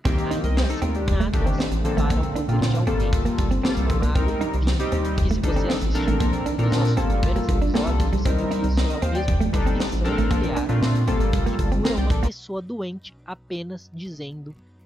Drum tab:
HH |xxxx-xxxxxxx-xxx|xxxx-xxxxxxx-xxx|xxxx-xxxxxxx-xxx|xxxx-xxxxxxx-xxx|
SD |----o-------o---|----o-------o---|----o-------o---|----o-------o---|
BD |o-------o-o-----|o-------o-o---o-|o-------o-o-----|o-------o-o---o-|

HH |xxxx-xxxxxxx-xxx|xxxx-xxxxxxx-xxx|
SD |----o-------o---|----o-------o---|
BD |o-------o-o-----|o-------o-o---o-|